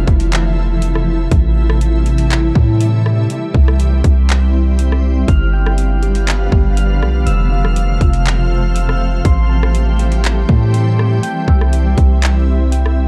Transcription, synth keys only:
5.29 F6
5.53 G5
6.02 G4
6.53 G3
6.77 F6
7.26 E6
7.52 F5
8.01 F4
8.50 F3
8.75 E6
9.25 C6
9.49 A5
10.00 G4
10.49 A3
10.73 C6
11.23 G5
11.49 E5
11.98 G4
12.47 C4
12.72 G5

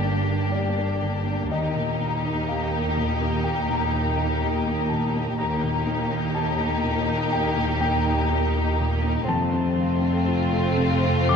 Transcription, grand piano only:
Already playing: G2 D3 A#3 D4 G4 G5 A5
0.05 A#3
0.30 D4
0.52 G4 D5
0.78 A#3
1.01 D3
1.27 A#3
1.52 D#2 D#5
1.75 A#2
2.01 A#3
2.25 D#4
2.49 G4 F5
2.74 A#3
2.97 A#2
3.21 A#3
3.44 D#2 G5
3.70 A#2
3.93 A#3
4.17 D#4
4.42 G4
4.67 A#3
4.89 A#2 A5
5.16 A#3
5.38 D#2 A#5
5.64 A#2
5.87 A#3
6.11 D#4
6.35 G4 A5
6.60 A#3
6.84 A#2
7.07 A#3
7.32 D#2 G5
7.57 A#2
7.81 A#3 G5
8.06 D#4
8.30 G4
8.55 A#3
8.80 A#2
9.04 A#3
9.28 F2 A5
9.53 C3
9.78 A3
10.01 C4
10.27 F4
10.52 A3
10.77 C3
11.04 A3
11.29 F2 D6

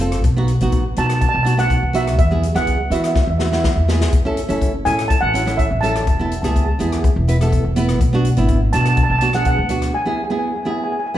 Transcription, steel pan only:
0.98 A5
1.06 A5
1.13 A5
1.21 A5
1.29 A5
1.36 A5
1.43 A5
1.59 F#5
1.95 E5
2.19 E5
2.56 F#5
2.92 E5
3.00 E5
3.07 E5
3.15 E5
3.22 E5
3.30 E5
3.38 E5
3.45 E5
3.53 E5
3.60 E5
3.67 E5
3.76 E5
4.85 G#5
5.08 A5
5.21 F#5
5.57 E5
5.81 A5
5.89 A5
5.97 A5
6.03 A5
6.10 A5
6.18 A5
6.26 A5
6.33 A5
6.42 A5
6.49 A5
6.56 A5
6.65 A5
8.73 A5
8.81 A5
8.89 A5
8.97 A5
9.03 A5
9.11 A5
9.19 A5
9.35 F#5
9.47 F#5
9.94 G#5
10.02 G#5
10.09 G#5
10.17 G#5
10.24 G#5
10.31 G#5
10.39 G#5
10.47 G#5
10.56 G#5
10.63 G#5
10.71 G#5
10.78 G#5
10.84 G#5
10.92 G#5
11.00 G#5
11.07 G#5

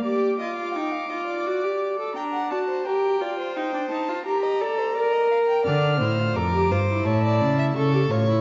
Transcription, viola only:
0.05 G4
0.40 F4
0.75 D#4
1.10 F4
1.46 F#4
1.63 G4
1.98 A4
2.16 D4
2.51 F#4
2.86 G4
3.21 F4
3.56 D#4
3.73 D4
3.90 D#4
4.08 F4
4.26 G4
4.61 A4
4.97 A#4
5.67 D4
6.01 E4
6.19 F4
6.36 A4
6.53 G4
6.71 F4
6.89 E4
7.76 A4
7.94 G4
8.11 F4
8.29 E4

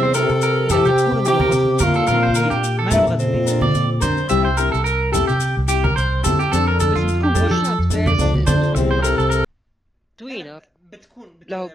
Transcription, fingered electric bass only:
Already playing: C3
0.30 C3
0.85 C3
1.12 C3
1.53 C3
2.08 A#2
2.51 A#2
3.06 A#2
3.34 A#2
3.75 A#2
4.31 C2
4.74 C2
5.29 C3
5.57 C2
5.97 C2
6.53 F2
6.96 F2
7.51 F3
7.79 F2
8.19 C#2
8.75 C2
9.18 C2

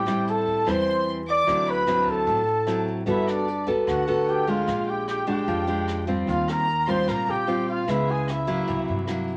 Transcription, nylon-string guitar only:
Already playing: A2
0.06 G3 C4 E4
0.66 E3 G3 C4 E4
1.47 D3 F#3 C4 E4
1.87 F#3 C4 E4
2.27 A2
2.67 F#3 C4 E4
3.06 G3 B3 F#4 A4
3.67 B3 F#4 A4
3.87 D3
4.08 B3 F#4 A4
4.47 G#3 D4 G4
4.67 A#2
5.27 G#3 D4 G4
5.48 F3
5.67 G#3 D4 G4
6.07 G3 C4 F4
6.27 D#3
6.87 G3 C4 F4
7.08 A#2
7.47 G3 C4 F4
7.87 C#3 G#3 B3 E4
8.47 F#3 A#3 E4
8.68 C3
9.08 F#3 A#3 E4

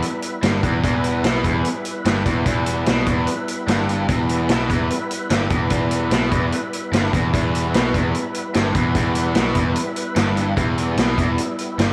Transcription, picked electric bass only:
0.43 G1
0.63 E1
0.83 E1
1.24 B1
1.44 E1
2.05 G1
2.26 E1
2.46 E1
2.87 B1
3.06 E1
3.67 G1
4.08 E1
4.49 B1
4.69 E1
5.30 G1
5.50 E1
5.70 E1
6.11 B1
6.31 E1
6.92 G1
7.13 E1
7.34 E1
7.74 B1
7.94 E1
8.56 G1
8.75 E1
8.95 E1
9.35 B1
9.55 E1
10.16 G1
10.57 E1
10.97 B1
11.18 E1
11.78 G1

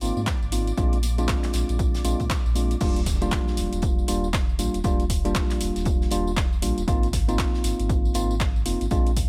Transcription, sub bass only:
0.01 G#1
0.17 G#2
0.42 G#1
0.78 A#1
1.54 A#1
1.69 A#1
2.05 A#1
2.20 A#2
2.45 A#1
2.81 D#1
3.57 D#1
3.73 D#1
4.08 D#1
4.59 A#1
4.74 D#1
4.84 D#1
5.61 D#1
5.76 D#1
6.12 D#1
6.62 A#1
6.78 D#1
6.88 G#1
7.64 G#1
7.79 G#1
8.15 G#1
8.66 F1
8.81 G#1
8.91 A#1

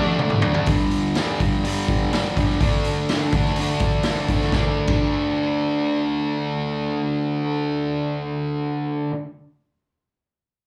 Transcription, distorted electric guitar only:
Already playing: D3 A3 D4
0.20 D3 A3 D4
0.45 D3 A3 D4
0.69 G2 D3 G3
1.19 G2 D3 G3
1.41 G2 D3 G3
1.65 G2 D3 G3
2.12 G2 D3 G3
2.38 G2 D3 G3
2.62 D3 A3 D4
3.11 D3 A3 D4
3.36 D3 A3 D4
3.60 D3 A3 D4
4.07 D3 A3 D4
4.30 D3 A3 D4
4.53 D3 A3 D4
4.88 D3 A3
4.93 D4

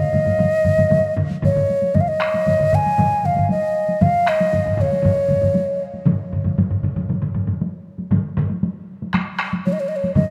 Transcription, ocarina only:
Already playing: D#5
1.45 C#5
1.95 D#5
2.01 F5
2.08 D#5
2.75 G#5
3.26 F5
3.51 D#5
4.02 F5
4.28 D#5
4.81 C#5
9.66 C#5
9.73 D#5
9.80 C#5
9.88 D#5
9.96 C#5
10.15 D#5

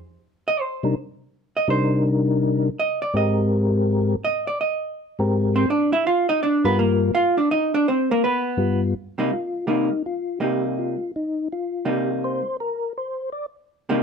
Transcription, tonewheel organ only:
0.83 C3 G3 D4 D#4 A#4
1.68 C3 G3 D4 D#4 A#4
3.14 G#2 G#3 C4 G4 A#4
5.19 G#2 G#3 C4 G4 A#4
6.64 G2 G3 F4 A#4
8.57 G2 G3 B3 F4
9.33 F4
9.70 D#4
10.06 F4
10.44 G4
10.79 F4
11.16 D#4
11.53 F4
11.90 G4
12.24 C5
12.60 A#4
12.98 C5
13.32 D5

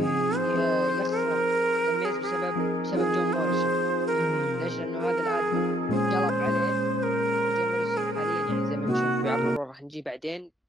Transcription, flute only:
0.00 G#4
0.37 C5
1.11 A#4
2.05 G#4
2.22 G#4
2.96 G#4
3.33 C5
4.07 A#4
5.01 A#4
5.18 G#4
5.92 G#4
6.29 C5
7.03 A#4
7.97 G#4
8.14 G#4
8.88 F#4
9.25 A#4

